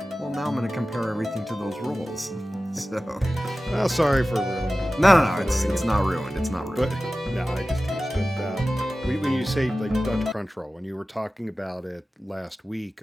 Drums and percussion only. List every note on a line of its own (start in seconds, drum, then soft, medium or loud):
3.22 darbuka dum loud
3.44 darbuka tek medium
3.68 darbuka tek medium
3.90 darbuka tek medium
4.12 darbuka dum medium
4.34 darbuka tek medium
4.56 darbuka tek medium
4.79 darbuka tek medium
5.02 darbuka dum medium
5.47 darbuka tek medium
5.70 darbuka tek medium
5.91 darbuka dum medium
6.15 darbuka tek medium
6.37 darbuka tek medium
6.59 darbuka tek medium
6.70 darbuka tek soft
6.81 darbuka dum medium
7.04 darbuka tek medium
7.26 darbuka tek medium
7.49 darbuka tek medium
7.70 darbuka dum medium
7.92 darbuka tek medium
8.14 darbuka tek medium
8.37 darbuka tek medium
8.48 darbuka tek soft
8.59 darbuka dum medium
8.81 darbuka tek medium
9.03 darbuka tek medium
9.26 darbuka tek medium
9.47 darbuka dum medium
9.58 darbuka tek soft
9.69 darbuka tek medium
9.81 darbuka tek soft
9.91 darbuka tek medium
10.02 darbuka tek soft
10.13 darbuka tek medium